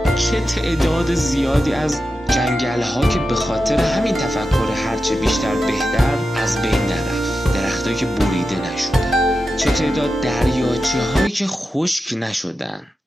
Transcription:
0.04 upright bass A#1, steel-string acoustic guitar A#2 F3 A#3 D4 F4, felt piano F4, harmonica A#4, mandolin F5, kick, cajon bass, cajon slap
0.43 steel-string acoustic guitar F3 A#3 D4 F4, cajon slap
0.61 steel-string acoustic guitar A#3 D4 F4
0.80 steel-string acoustic guitar A#2 F3 A#3 D4 F4, felt piano C4, kick, snare, cajon slap
0.99 steel-string acoustic guitar A#3 D4 F4
1.18 felt piano D4, cajon bass
1.35 steel-string acoustic guitar A#3 D4 F4, cajon slap
1.54 felt piano C4, kick, cajon bass
1.73 steel-string acoustic guitar A#3 D4 F4
1.92 steel-string acoustic guitar F3 A#3 D4 F4, mandolin A5, cajon slap
2.11 steel-string acoustic guitar A#3 D4 F4
2.29 steel-string acoustic guitar A#2 F3 A#3 D4 F4, felt piano D4, mandolin G5, kick, snare, cajon slap
2.47 mandolin F5
2.66 steel-string acoustic guitar F3 A#3 D4 F4, felt piano C4
3.02 upright bass F1, steel-string acoustic guitar F2 C3 A3 C4 A4, felt piano F4, harmonica A4, mandolin D5, kick, cajon bass
3.40 steel-string acoustic guitar E3 A3 C4 A4, mandolin E5, cajon slap
3.60 steel-string acoustic guitar E3 A3 C4 A4
3.77 steel-string acoustic guitar F2 C3 E3 A3 C4 A4, felt piano C4, kick, snare, cajon slap
3.96 steel-string acoustic guitar E3 A3 C4 A4
4.14 felt piano D4, mandolin F5, cajon slap
4.33 steel-string acoustic guitar E3 A3 C4 A4, cajon slap
4.51 felt piano C4, mandolin C5, kick, cajon bass
4.71 steel-string acoustic guitar E3 A3 C4 A4
4.89 steel-string acoustic guitar E3 A3 C4 A4
5.06 steel-string acoustic guitar E3 A3 C4 A4
5.24 steel-string acoustic guitar F2 C3 E3 A3 C4 A4, felt piano D4, harmonica C5, kick, snare, cajon slap
5.45 cajon slap
5.62 steel-string acoustic guitar E3 A3 C4 A4, felt piano C4, mandolin E5, cajon slap
5.80 steel-string acoustic guitar E3 A3 C4 A4, mandolin G5
5.98 upright bass A#1, steel-string acoustic guitar A#2 F3 A#3 D4 F4, felt piano F4, harmonica A#4, mandolin F5, kick, cajon bass
6.37 steel-string acoustic guitar F3 A#3 D4 F4, mandolin A5, cajon slap
6.55 steel-string acoustic guitar A#3 D4 F4, mandolin G5
6.72 steel-string acoustic guitar A#2 F3 A#3 D4 F4, felt piano C4, mandolin F5, kick, snare, cajon slap
6.91 steel-string acoustic guitar A#3 D4 F4
7.10 felt piano D4, cajon slap
7.28 steel-string acoustic guitar A#3 D4 F4, cajon slap
7.46 felt piano C4, cajon bass, kick
7.65 steel-string acoustic guitar A#3 D4 F4
7.84 steel-string acoustic guitar F3 A#3 D4 F4, cajon slap
8.02 steel-string acoustic guitar A#3 D4 F4
8.19 steel-string acoustic guitar A#2 F3 A#3 D4 F4, felt piano D4, harmonica A4, kick, snare, cajon slap
8.39 cajon slap
8.56 steel-string acoustic guitar F3 A#3 D4 F4, felt piano C4, harmonica G4, cajon slap
8.93 upright bass F1, steel-string acoustic guitar F2 C3 A3 C4, harmonica F4, felt piano F4, mandolin A5, cajon bass, kick
8.97 steel-string acoustic guitar A4
9.12 mandolin G5
9.31 steel-string acoustic guitar E3 A3 C4 A4, cajon slap
9.47 steel-string acoustic guitar E3 A3 C4 A4, mandolin A5
9.61 harmonica A4, mandolin E5
9.66 steel-string acoustic guitar F2 C3 E3 A3 C4 A4, felt piano C4, mandolin F5, kick, cajon slap, snare
9.87 steel-string acoustic guitar E3 A3 C4 A4
10.04 felt piano D4, mandolin C5, cajon slap
10.24 steel-string acoustic guitar E3 A3 C4 A4, cajon slap
10.41 felt piano C4, cajon bass, kick
10.59 steel-string acoustic guitar E3 A3 C4 A4
10.78 steel-string acoustic guitar E3 A3 C4 A4, cajon slap
10.83 mandolin F5
10.96 steel-string acoustic guitar E3 A3 C4 A4
11.14 steel-string acoustic guitar F2 C3 E3 A3 C4 A4, felt piano D4, mandolin A5, kick, snare, cajon slap

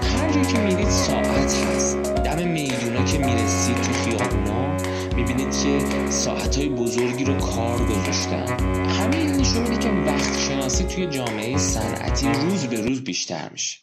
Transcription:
Already playing: steel-string acoustic guitar F#4
0.02 steel-string acoustic guitar F#2, cello F#2, kick, shaker
0.17 open hi-hat, shaker
0.29 steel-string acoustic guitar A#3
0.44 open hi-hat, shaker
0.55 steel-string acoustic guitar A#3 C#4 F#4, felt piano D#5, finger snap, shaker
0.71 open hi-hat, shaker
0.82 cello F#2, kick
0.96 felt piano C#5, open hi-hat, shaker
1.08 cello C#2, steel-string acoustic guitar F#3, felt piano D#5, shaker
1.24 open hi-hat, shaker
1.28 shaker
1.30 shaker
1.35 felt piano C#5, kick
1.40 shaker
1.44 shaker
1.48 open hi-hat, shaker
1.51 open hi-hat, shaker
1.57 open hi-hat
1.60 finger snap, open hi-hat
1.63 steel-string acoustic guitar A#3 C#4 F#4, open hi-hat, shaker
1.67 open hi-hat
1.71 open hi-hat
1.74 open hi-hat
1.78 open hi-hat, shaker
1.90 steel-string acoustic guitar F#4
2.04 felt piano D#5, open hi-hat, shaker
2.15 steel-string acoustic guitar F#2, felt piano F5, kick, shaker
2.24 shaker
2.31 shaker
2.37 shaker
2.43 steel-string acoustic guitar B3
2.58 open hi-hat, shaker
2.66 open hi-hat
2.70 steel-string acoustic guitar B3 C#4 G#4, finger snap, shaker
2.75 open hi-hat
2.77 open hi-hat
2.85 shaker
2.97 cello F#2
3.11 kick, open hi-hat, shaker
3.22 cello F#2, steel-string acoustic guitar F3, felt piano F5, shaker
3.38 open hi-hat, shaker
3.41 shaker
3.44 shaker
3.47 shaker
3.50 shaker
3.54 shaker
3.58 shaker
3.61 open hi-hat, shaker
3.65 shaker
3.77 steel-string acoustic guitar B3 C#4 G#4, finger snap, shaker
3.86 finger snap
3.92 finger snap, open hi-hat, shaker
4.04 steel-string acoustic guitar G#4, closed hi-hat
4.11 closed hi-hat
4.19 cello B2, closed hi-hat
4.24 closed hi-hat
4.31 cello F#2, steel-string acoustic guitar F#2 F#4, kick, shaker
4.46 shaker
4.58 steel-string acoustic guitar C#4
4.79 shaker
4.84 finger snap
5.00 shaker
5.11 cello F#2, kick
5.27 shaker
5.37 cello C#2, steel-string acoustic guitar F#3, shaker
5.53 shaker
5.80 shaker
5.85 shaker
5.91 steel-string acoustic guitar A#3 C#4 F#4, finger snap
5.99 shaker
6.07 shaker
6.18 steel-string acoustic guitar A#3
6.39 shaker
6.45 steel-string acoustic guitar F#2 F#4, kick
6.60 shaker
6.72 steel-string acoustic guitar D#4
6.87 shaker
6.98 finger snap, shaker
7.13 shaker
7.25 cello F#2
7.39 kick, shaker
7.52 cello F#2, steel-string acoustic guitar G#3, shaker
7.67 shaker
7.70 shaker
7.73 shaker
7.76 kick, shaker
7.83 shaker
7.86 shaker
7.90 shaker
7.93 shaker
8.05 steel-string acoustic guitar B3 D#4 F#4, finger snap, shaker
8.21 shaker
8.32 steel-string acoustic guitar B3
8.47 cello B2, shaker
8.59 steel-string acoustic guitar F#2 F#4, cello F#2, kick, shaker
8.74 shaker
8.86 steel-string acoustic guitar C#4
9.01 shaker
9.13 finger snap, shaker
9.20 shaker
9.28 shaker
9.34 shaker
9.39 cello F#2, kick
9.54 shaker
9.66 cello C#2, steel-string acoustic guitar F#3, shaker
9.81 shaker
10.08 shaker
10.19 steel-string acoustic guitar A#3 C#4 F#4, finger snap, shaker
10.24 finger snap
10.29 finger snap
10.35 finger snap, shaker
10.38 finger snap
10.43 steel-string acoustic guitar A#3, finger snap
10.62 shaker
10.73 steel-string acoustic guitar F#2 G#4, kick, shaker
10.88 shaker
11.00 steel-string acoustic guitar C#4
11.15 shaker
11.27 finger snap, shaker
11.42 shaker
11.54 cello F#2
11.69 kick, shaker
11.75 shaker
11.81 cello A#2, steel-string acoustic guitar F3, shaker
11.88 shaker
11.96 shaker
12.08 cello B2, kick
12.22 cello A#2, shaker
12.34 steel-string acoustic guitar B3 C#4 G#4, finger snap, shaker
12.49 shaker
12.61 steel-string acoustic guitar B3
12.76 shaker

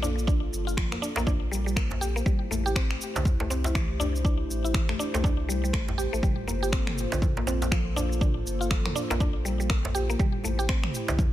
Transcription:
Already playing: sub bass A#1, analog synth pad A#3 F4 A4 C5
0.02 synth arpeggio sound D4, djembe tone, shaker
0.19 shaker
0.27 synth arpeggio sound D4, kick, shaker
0.53 sub bass G1, shaker
0.67 synth arpeggio sound F4, shaker
0.77 synth arpeggio sound F3, finger snap, kick, shaker
0.92 synth arpeggio sound A#3, finger snap, djembe tone
1.02 synth arpeggio sound D4, shaker
1.16 sub bass A#1, synth arpeggio sound A#3, djembe slap, shaker
1.27 synth arpeggio sound D4, kick, djembe tone, shaker
1.51 synth arpeggio sound G3, shaker
1.66 synth arpeggio sound G3, shaker
1.76 synth arpeggio sound A#3, finger snap, kick, shaker
1.91 djembe slap, djembe tone
2.01 synth arpeggio sound G4, shaker
2.16 synth arpeggio sound A#3, shaker
2.25 synth arpeggio sound G3, analog synth pad A3 E4 G4, kick, shaker
2.51 sub bass A1, synth arpeggio sound A3, djembe tone, shaker
2.66 synth arpeggio sound G4, shaker
2.76 synth arpeggio sound C4, finger snap, kick, shaker
2.91 finger snap
3.01 shaker
3.15 sub bass C2, synth arpeggio sound D3, djembe slap, shaker
3.25 kick, djembe tone, shaker
3.40 synth arpeggio sound A3, djembe slap
3.50 synth arpeggio sound C4, djembe slap, shaker
3.64 synth arpeggio sound E4, djembe slap, shaker
3.75 synth arpeggio sound E3, finger snap, kick, shaker
4.00 synth arpeggio sound D4, djembe tone, shaker
4.16 shaker
4.25 synth arpeggio sound D4, kick, shaker
4.50 sub bass A1, shaker
4.64 synth arpeggio sound E4, shaker
4.74 synth arpeggio sound E3, finger snap, kick, shaker
4.89 synth arpeggio sound A3, finger snap, djembe tone
4.99 synth arpeggio sound D4, shaker
5.14 sub bass C2, synth arpeggio sound A3, djembe slap, shaker
5.24 synth arpeggio sound D4, kick, djembe tone, shaker
5.49 synth arpeggio sound G3, shaker
5.64 synth arpeggio sound G3, shaker
5.73 sub bass A1, synth arpeggio sound A3, finger snap, kick, shaker
5.88 djembe slap, djembe tone
5.98 synth arpeggio sound G4, shaker
6.13 sub bass A1, synth arpeggio sound A3, shaker
6.23 sub bass G1, synth arpeggio sound G3, analog synth pad A#3 F4 A4, kick, mid tom, shaker
6.48 synth arpeggio sound A#3, djembe tone, shaker
6.63 synth arpeggio sound G4, shaker
6.72 synth arpeggio sound C4, finger snap, kick, shaker
6.87 finger snap, mid tom
6.98 shaker
7.12 sub bass A#1, synth arpeggio sound D3, djembe slap, shaker
7.22 kick, mid tom, djembe tone, shaker
7.37 synth arpeggio sound A#3, djembe slap
7.47 synth arpeggio sound C4, djembe slap, shaker
7.62 synth arpeggio sound F4, djembe slap, shaker
7.72 synth arpeggio sound F3, finger snap, kick, shaker
7.96 synth arpeggio sound D4, djembe tone, shaker
8.12 shaker
8.21 synth arpeggio sound D4, kick, mid tom, shaker
8.46 sub bass G1, shaker
8.61 synth arpeggio sound F4, shaker
8.71 synth arpeggio sound F3, finger snap, kick, shaker
8.86 synth arpeggio sound A#3, finger snap, mid tom, djembe tone
8.96 synth arpeggio sound D4, shaker
9.10 sub bass A#1, synth arpeggio sound A#3, djembe slap, shaker
9.20 synth arpeggio sound D4, kick, djembe tone, shaker
9.45 synth arpeggio sound G3, shaker
9.60 synth arpeggio sound G3, shaker
9.70 synth arpeggio sound A#3, finger snap, kick, shaker
9.85 djembe slap, djembe tone
9.95 synth arpeggio sound G4, shaker
10.10 synth arpeggio sound A#3, shaker
10.19 synth arpeggio sound G3, analog synth pad A3 E4 G4 C5, kick, mid tom, shaker
10.44 sub bass A1, synth arpeggio sound A3, djembe tone, shaker
10.59 synth arpeggio sound G4, shaker
10.69 synth arpeggio sound C4, finger snap, kick, shaker
10.84 finger snap, mid tom
10.94 shaker
11.08 sub bass C2, synth arpeggio sound D3, djembe slap, shaker
11.19 kick, mid tom, djembe tone, shaker

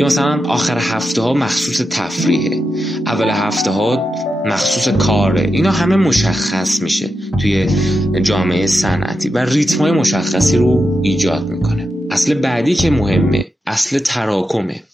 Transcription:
Already playing: tine electric piano F3 A#3 C4 D4 A4
2.18 tine electric piano E3 A3
2.22 tine electric piano C4 D4
2.26 tine electric piano E4
2.33 tine electric piano F#4
3.23 tine electric piano A5
3.57 tine electric piano F#5
3.92 tine electric piano E5
4.26 tine electric piano D5
4.60 tine electric piano C5
4.89 tine electric piano G3 A3
4.93 fingered electric bass G1, tine electric piano B3 D4
4.98 tine electric piano F#4
6.15 fingered electric bass A1
7.33 fingered electric bass F#1
7.63 tine electric piano E3 G3
7.67 fingered electric bass G1, tine electric piano B3 D4
7.71 tine electric piano F4
7.78 tine electric piano F#4
8.88 fingered electric bass G1
9.68 tine electric piano E3 G3 B3 D4
9.72 tine electric piano F#4
10.35 tine electric piano F3 A#3
10.40 fingered electric bass G1, tine electric piano C4 D4
10.44 tine electric piano A4
11.61 fingered electric bass A1
12.79 fingered electric bass F1
13.09 tine electric piano E3 A3
13.13 fingered electric bass G1, tine electric piano C4 D4
13.17 tine electric piano E4
13.24 tine electric piano F#4

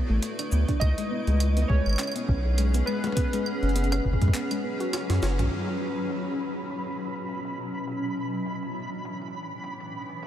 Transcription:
Already playing: ambient pad A3 E4 B4 D5
0.10 analog synth bass A1, synth arpeggio sound A3
0.22 closed hi-hat
0.39 synth arpeggio sound D4, closed hi-hat, claves
0.52 analog synth bass D2, synth arpeggio sound B3, shaker
0.68 synth arpeggio sound D4, kick, closed hi-hat
0.80 analog synth bass C#2, ambient pad C#4, synth keys D#5, kick, closed hi-hat, claves
0.96 synth arpeggio sound G#3, ambient pad G#4, closed hi-hat
1.11 synth arpeggio sound B3
1.21 ambient pad F#5
1.27 analog synth bass C#2, synth arpeggio sound G#3, closed hi-hat
1.40 closed hi-hat, claves
1.57 synth arpeggio sound B3, closed hi-hat
1.62 synth keys D#5
1.66 analog synth bass C#2, synth arpeggio sound G#3, synth keys C#5, ambient pad D#5, kick
1.86 analog synth bass G#1, claves
1.89 claves
1.93 claves
1.96 clap, closed hi-hat, claves
1.99 synth arpeggio sound C#4, claves
2.03 claves
2.07 claves
2.12 claves
2.16 synth arpeggio sound B3, closed hi-hat
2.28 analog synth bass B1, synth arpeggio sound C#4, kick
2.58 synth arpeggio sound G#3, closed hi-hat, claves
2.74 synth arpeggio sound B3, closed hi-hat, shaker
2.86 ambient pad F#3, synth arpeggio sound G#3, synth keys B4, claves
3.04 closed hi-hat, high tom
3.07 high tom
3.12 synth keys B4, high tom
3.17 synth arpeggio sound B3, kick, closed hi-hat
3.33 synth arpeggio sound G#3, closed hi-hat
3.46 ambient pad B4, claves
3.63 analog synth bass F#1, synth arpeggio sound C#4, closed hi-hat
3.69 closed hi-hat
3.76 synth arpeggio sound B3, closed hi-hat
3.84 closed hi-hat
3.92 synth arpeggio sound C#4, closed hi-hat, high tom, claves
4.05 analog synth bass F#1, kick
4.13 kick
4.21 analog synth bass F#2, synth arpeggio sound G#3, kick, closed hi-hat
4.28 kick
4.34 synth arpeggio sound B3, clap, closed hi-hat
4.51 synth arpeggio sound G#3, closed hi-hat, claves
4.64 synth arpeggio sound B3
4.80 synth arpeggio sound F#4, closed hi-hat
4.93 synth arpeggio sound C#4, snare, closed hi-hat, claves
5.10 analog synth bass F#2, snare, closed hi-hat
5.23 analog synth bass F#1, synth arpeggio sound C#4, snare, shaker
5.39 analog synth bass B1, synth arpeggio sound G#4, closed hi-hat, mid tom
5.52 ambient pad B2, synth texture B5, closed hi-hat
5.69 closed hi-hat, claves
5.98 closed hi-hat
6.11 closed hi-hat, claves
6.27 closed hi-hat
6.59 ambient pad E4
6.70 closed hi-hat, claves
6.86 closed hi-hat
7.16 claves
7.29 closed hi-hat
7.45 closed hi-hat, shaker
7.74 closed hi-hat, claves
7.87 ambient pad A2, closed hi-hat
7.97 ambient pad E3
8.04 closed hi-hat
8.17 ambient pad D4, claves
8.33 closed hi-hat
8.46 closed hi-hat
8.63 closed hi-hat
8.72 ambient pad B3, claves
8.85 claves
8.95 claves
9.05 closed hi-hat
9.22 closed hi-hat, claves
9.28 closed hi-hat
9.34 closed hi-hat
9.43 closed hi-hat
9.64 closed hi-hat
9.80 closed hi-hat, claves
9.93 shaker
10.10 closed hi-hat
10.23 ambient pad C#3, closed hi-hat, claves

